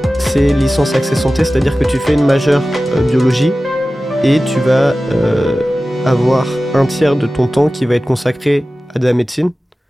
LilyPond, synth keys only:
\new Staff \with { instrumentName = "Synth keys" } { \time 4/4 \key b \phrygian \tempo 4 = 133 c''8 c''8 d''4 c''8 c''8 b'4 | b'8 e''8 d''4 b'8 a'8 b'4 | c''8 c''8 d''4 c''8 b'4 a'8 | b'2. r4 |
r1 | }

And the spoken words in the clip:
c'est licence accès santé, c'est-à-dire que tu fais une majeure euh, biologie et tu vas avoir un tiers de ton temps qui va être consacré à de la médecine.